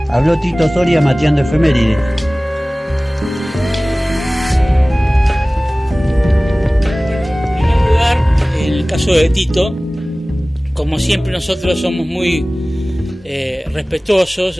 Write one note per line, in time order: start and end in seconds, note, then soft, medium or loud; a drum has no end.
0.00 0.14 C#2 medium
0.08 0.55 A5 loud
0.18 0.82 A1 medium
0.51 0.78 F#3 medium
0.51 0.78 B3 medium
0.51 0.78 E4 medium
0.51 0.79 B4 medium
0.51 1.53 F5 medium
0.85 1.49 C#2 loud
0.85 1.21 G#3 medium
0.85 1.22 B3 medium
0.85 1.22 D4 medium
0.85 1.22 F4 medium
1.40 2.35 G#3 medium
1.40 2.35 B3 medium
1.40 2.35 D4 medium
1.40 1.46 F#4 medium
1.48 2.39 G#4 medium
1.53 2.17 B1 medium
1.53 1.89 C#5 medium
1.88 2.23 D5 medium
2.21 2.85 D2 medium
2.21 3.22 C#5 medium
2.88 3.19 C#2 loud
3.21 3.54 F1 medium
3.21 3.48 G#3 medium
3.21 3.48 B3 medium
3.21 3.48 D4 medium
3.21 3.48 G#4 loud
3.54 4.19 F#1 loud
3.54 3.91 F#3 medium
3.54 3.91 B3 medium
3.54 3.91 E4 medium
3.54 3.92 A4 medium
3.54 4.21 E5 medium
4.09 5.04 F#3 medium
4.09 5.04 B3 medium
4.09 5.05 E4 medium
4.09 4.15 F#4 medium
4.17 5.08 G#4 medium
4.17 4.25 F5 medium
4.23 4.75 E1 medium
4.23 4.89 F#5 medium
4.78 muted upright bass stroke soft
4.89 5.54 F#1 medium
4.89 5.46 G#5 medium
5.45 5.92 A5 loud
5.57 5.89 A1 medium
5.90 6.23 F1 medium
5.90 6.18 F#3 medium
5.90 6.18 B3 medium
5.90 6.18 E4 medium
5.90 6.18 B4 medium
5.90 6.94 D5 medium
6.23 6.88 F#1 loud
6.23 6.61 E3 medium
6.23 6.61 A3 medium
6.23 6.61 D4 medium
6.23 6.61 F#4 medium
6.79 7.74 E3 medium
6.79 7.74 A3 medium
6.79 7.74 D4 medium
6.79 6.85 G4 medium
6.87 7.78 A4 medium
6.92 7.56 A1 medium
6.92 7.24 E5 medium
7.22 7.27 F5 medium
7.22 7.62 F#5 loud
7.59 8.23 A#1 medium
7.59 8.61 A#5 loud
8.27 8.59 C2 medium
8.60 8.92 A#1 medium
8.60 8.87 E3 medium
8.60 8.87 A3 medium
8.60 8.87 D4 medium
8.60 8.88 F#4 medium
8.93 9.58 B1 medium
8.93 9.30 E3 medium
8.93 9.30 A3 medium
8.93 9.31 D4 medium
8.93 9.31 F#4 loud
9.49 10.44 E3 medium
9.49 10.44 A3 medium
9.49 10.44 D4 medium
9.49 10.44 G#4 medium
9.61 10.14 E2 medium
10.17 muted upright bass stroke soft
10.29 10.93 C#2 medium
10.96 11.29 B1 medium
10.96 11.17 E4 medium
10.96 11.17 C#5 medium
11.18 11.50 G#4 medium
11.18 11.50 E5 medium
11.30 11.62 D#2 medium
11.52 11.84 F#4 medium
11.52 11.84 D5 medium
11.63 12.28 E2 loud
11.63 12.00 F#3 medium
11.63 12.00 B3 medium
11.63 12.00 E4 medium
11.63 12.01 G#4 loud
12.19 13.14 F#3 medium
12.19 13.14 B3 medium
12.19 13.14 E4 medium
12.19 12.24 F4 medium
12.27 13.17 F#4 loud
12.31 12.95 C#2 medium
12.99 13.51 F#2 medium
13.54 muted upright bass stroke soft
13.66 13.96 D2 loud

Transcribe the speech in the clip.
Habló Tito Soria mateando efemérides. En primer lugar, en el caso de Tito, como siempre nosotros somos muy eh, respetuosos,